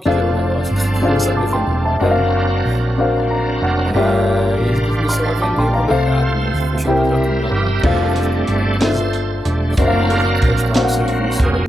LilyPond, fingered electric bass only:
\new Staff \with { instrumentName = "Fingered electric bass" } { \clef bass \time 6/8 \key f \major \tempo 4. = 62 f,,4 g,,4. e,,8 | fis,,4 ais,,4. eis,,8 | g,,4 a,,4. bes,,8 | c,4 d,8 c,4 g,,8 |
f,,4 g,,4. e,,8 | fis,,4 ais,,4. eis,,8 | }